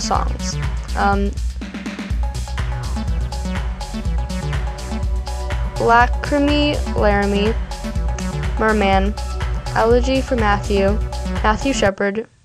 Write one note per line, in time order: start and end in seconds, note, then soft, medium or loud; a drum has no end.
0.00 0.11 F#1 medium
0.00 0.10 A3 medium
0.00 snare medium
0.00 closed hi-hat medium
0.00 shekere soft
0.15 0.48 B1 loud
0.15 0.26 E3 medium
0.15 kick loud
0.15 closed hi-hat medium
0.15 shekere soft
0.28 0.34 B2 medium
0.28 closed hi-hat soft
0.28 shekere soft
0.39 0.50 F#3 loud
0.39 closed hi-hat medium
0.39 open hi-hat loud
0.39 shekere medium
0.52 0.62 B1 medium
0.52 0.65 D3 loud
0.52 closed hi-hat medium
0.52 shekere soft
0.63 0.75 B2 medium
0.63 kick loud
0.63 snare loud
0.63 clap loud
0.63 closed hi-hat medium
0.63 shekere soft
0.77 snare soft
0.77 closed hi-hat soft
0.77 shekere soft
0.88 1.21 B1 loud
0.88 0.99 B1 medium
0.88 closed hi-hat medium
0.88 open hi-hat loud
0.88 shekere medium
1.01 1.08 A3 medium
1.01 closed hi-hat medium
1.01 shekere soft
1.13 kick loud
1.13 closed hi-hat medium
1.13 shekere medium
1.25 1.58 B1 medium
1.25 closed hi-hat soft
1.25 shekere soft
1.37 kick medium
1.37 closed hi-hat medium
1.37 open hi-hat loud
1.37 shekere medium
1.50 closed hi-hat medium
1.50 shekere soft
1.61 snare medium
1.74 snare medium
1.86 snare medium
1.99 snare medium
2.10 2.43 B1 loud
2.10 11.88 F#4 medium
2.10 kick loud
2.10 closed hi-hat medium
2.10 shekere soft
2.23 closed hi-hat soft
2.23 cowbell medium
2.35 2.39 B2 medium
2.35 closed hi-hat medium
2.35 open hi-hat loud
2.35 shekere loud
2.47 2.57 B1 medium
2.47 closed hi-hat medium
2.47 cowbell soft
2.47 shekere medium
2.58 2.85 B2 medium
2.58 kick loud
2.58 snare loud
2.58 clap loud
2.58 closed hi-hat medium
2.58 shekere soft
2.72 11.88 D5 medium
2.72 snare soft
2.72 closed hi-hat soft
2.72 cowbell medium
2.83 2.94 B1 medium
2.83 3.16 B1 loud
2.83 closed hi-hat medium
2.83 open hi-hat loud
2.83 shekere medium
2.96 3.03 A3 medium
2.96 closed hi-hat medium
2.96 cowbell soft
2.96 shekere medium
3.08 3.18 E3 medium
3.08 kick loud
3.08 closed hi-hat medium
3.08 shekere soft
3.21 3.53 B1 medium
3.21 3.27 B2 medium
3.21 closed hi-hat soft
3.32 7.28 B5 medium
3.32 closed hi-hat medium
3.32 open hi-hat loud
3.32 cowbell medium
3.32 shekere loud
3.45 3.58 F#3 loud
3.45 closed hi-hat medium
3.45 shekere medium
3.56 3.67 B2 medium
3.56 kick loud
3.56 snare loud
3.56 clap loud
3.56 closed hi-hat medium
3.56 cowbell soft
3.56 shekere soft
3.69 4.02 F#1 loud
3.81 open hi-hat loud
3.81 open hi-hat medium
3.81 cowbell medium
3.81 shekere loud
3.93 4.00 A3 medium
3.93 snare soft
3.93 closed hi-hat medium
3.93 shekere medium
4.05 4.38 B1 loud
4.05 4.16 E3 medium
4.05 kick loud
4.05 closed hi-hat medium
4.05 shekere soft
4.18 4.25 B2 medium
4.18 closed hi-hat soft
4.18 cowbell medium
4.30 4.40 F#3 loud
4.30 closed hi-hat medium
4.30 open hi-hat loud
4.30 shekere medium
4.42 4.52 B1 medium
4.42 4.56 D3 loud
4.42 closed hi-hat medium
4.42 cowbell soft
4.42 shekere medium
4.54 4.65 B2 medium
4.54 kick loud
4.54 snare loud
4.54 clap loud
4.54 closed hi-hat medium
4.54 closed hi-hat loud
4.54 shekere soft
4.67 snare soft
4.67 closed hi-hat soft
4.67 cowbell medium
4.78 4.89 B1 medium
4.78 5.12 B1 loud
4.78 closed hi-hat medium
4.78 open hi-hat loud
4.78 shekere medium
4.91 4.98 A3 medium
4.91 closed hi-hat medium
4.91 cowbell soft
4.91 shekere medium
5.03 kick loud
5.03 closed hi-hat medium
5.03 shekere soft
5.16 5.48 B1 medium
5.16 closed hi-hat soft
5.26 closed hi-hat medium
5.26 open hi-hat loud
5.26 cowbell medium
5.26 shekere medium
5.40 closed hi-hat medium
5.40 shekere medium
5.51 5.66 B2 medium
5.51 kick loud
5.51 snare loud
5.51 clap loud
5.51 closed hi-hat medium
5.51 cowbell soft
5.51 shekere soft
5.64 5.97 F#1 loud
5.64 5.68 B3 medium
5.64 closed hi-hat soft
5.76 5.87 B2 medium
5.76 closed hi-hat medium
5.76 open hi-hat loud
5.76 cowbell medium
5.76 shekere medium
5.89 5.95 A3 medium
5.89 snare soft
5.89 closed hi-hat medium
5.89 shekere medium
6.00 6.34 B1 loud
6.00 kick loud
6.00 closed hi-hat medium
6.00 shekere soft
6.13 closed hi-hat soft
6.13 cowbell medium
6.25 6.29 B2 medium
6.25 closed hi-hat medium
6.25 open hi-hat loud
6.25 shekere loud
6.38 6.47 B1 medium
6.38 closed hi-hat soft
6.38 cowbell soft
6.38 shekere medium
6.49 6.75 B2 medium
6.49 kick loud
6.49 snare loud
6.49 clap loud
6.49 closed hi-hat medium
6.49 closed hi-hat loud
6.49 shekere soft
6.62 snare soft
6.62 closed hi-hat soft
6.62 cowbell medium
6.73 6.84 B1 medium
6.73 7.07 B1 loud
6.73 closed hi-hat medium
6.73 open hi-hat loud
6.73 shekere medium
6.86 6.93 A3 medium
6.86 closed hi-hat soft
6.86 cowbell soft
6.86 shekere medium
6.98 7.09 E3 medium
6.98 kick loud
6.98 closed hi-hat medium
6.98 shekere soft
7.10 7.43 B1 medium
7.10 7.17 B2 medium
7.10 closed hi-hat soft
7.22 11.18 E6 medium
7.22 closed hi-hat medium
7.22 open hi-hat loud
7.22 cowbell medium
7.22 shekere loud
7.35 7.48 F#3 loud
7.35 closed hi-hat medium
7.35 shekere medium
7.46 7.57 B2 medium
7.46 kick loud
7.46 snare loud
7.46 clap loud
7.46 closed hi-hat medium
7.46 cowbell soft
7.46 shekere soft
7.60 7.92 F#1 loud
7.71 snare loud
7.71 closed hi-hat medium
7.71 open hi-hat loud
7.71 cowbell medium
7.71 shekere loud
7.84 7.90 A3 medium
7.84 snare loud
7.84 closed hi-hat medium
7.84 shekere medium
7.95 8.29 B1 loud
7.95 8.06 E3 medium
7.95 kick loud
7.95 closed hi-hat medium
7.95 shekere soft
8.08 8.15 B2 medium
8.08 closed hi-hat soft
8.08 cowbell medium
8.20 8.31 F#3 loud
8.20 closed hi-hat medium
8.20 open hi-hat loud
8.20 shekere loud
8.33 8.42 B1 medium
8.33 8.46 D3 loud
8.33 closed hi-hat medium
8.33 cowbell soft
8.33 shekere medium
8.44 8.55 B2 medium
8.44 kick loud
8.44 snare loud
8.44 clap loud
8.44 closed hi-hat medium
8.44 closed hi-hat loud
8.44 shekere soft
8.57 snare soft
8.57 closed hi-hat soft
8.57 cowbell medium
8.69 8.79 B1 medium
8.69 9.02 B1 loud
8.69 closed hi-hat medium
8.69 open hi-hat loud
8.69 shekere medium
8.81 8.88 A3 medium
8.81 closed hi-hat medium
8.81 cowbell soft
8.81 shekere medium
8.93 kick loud
8.93 closed hi-hat medium
8.93 shekere soft
9.06 9.38 B1 medium
9.06 closed hi-hat soft
9.17 closed hi-hat medium
9.17 open hi-hat loud
9.17 cowbell medium
9.17 shekere loud
9.30 closed hi-hat medium
9.30 shekere medium
9.41 9.56 B2 medium
9.41 kick loud
9.41 snare loud
9.41 clap loud
9.41 closed hi-hat medium
9.41 cowbell soft
9.41 shekere soft
9.54 9.87 F#1 medium
9.54 9.59 B3 medium
9.54 closed hi-hat soft
9.66 9.77 B2 medium
9.66 closed hi-hat medium
9.66 open hi-hat loud
9.66 cowbell medium
9.66 shekere loud
9.79 9.86 A3 medium
9.79 snare loud
9.79 closed hi-hat medium
9.79 shekere medium
9.91 10.24 B1 loud
9.91 kick loud
9.91 closed hi-hat medium
9.91 shekere soft
10.03 closed hi-hat soft
10.03 cowbell medium
10.15 10.19 B2 medium
10.15 closed hi-hat medium
10.15 open hi-hat loud
10.15 shekere loud
10.27 10.37 B1 medium
10.27 closed hi-hat medium
10.27 cowbell soft
10.27 shekere medium
10.39 10.65 B2 medium
10.39 kick loud
10.39 snare loud
10.39 clap loud
10.39 closed hi-hat medium
10.39 shekere soft
10.52 snare soft
10.52 closed hi-hat soft
10.52 cowbell medium
10.64 10.74 B1 medium
10.64 10.97 B1 loud
10.64 closed hi-hat medium
10.64 open hi-hat loud
10.64 shekere medium
10.76 10.83 A3 medium
10.76 closed hi-hat medium
10.76 cowbell soft
10.76 shekere medium
10.88 10.99 E3 medium
10.88 kick loud
10.88 closed hi-hat medium
10.88 shekere soft
11.01 11.33 B1 medium
11.01 11.07 B2 medium
11.01 closed hi-hat soft
11.13 11.88 B5 medium
11.13 closed hi-hat medium
11.13 open hi-hat loud
11.13 cowbell medium
11.13 shekere medium
11.25 11.39 F#3 loud
11.25 closed hi-hat medium
11.25 shekere medium
11.36 11.48 B2 medium
11.36 kick loud
11.36 snare loud
11.36 clap loud
11.36 closed hi-hat medium
11.36 cowbell soft
11.36 shekere soft
11.50 11.82 F#1 loud
11.61 open hi-hat loud
11.61 open hi-hat medium
11.61 cowbell medium
11.61 shekere loud
11.74 11.81 A3 medium
11.74 snare soft
11.74 closed hi-hat medium
11.74 shekere soft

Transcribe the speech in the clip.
songs. Um, Lacrimi Laramie, Merman, Elegy for Matthew, Matthew Shepard,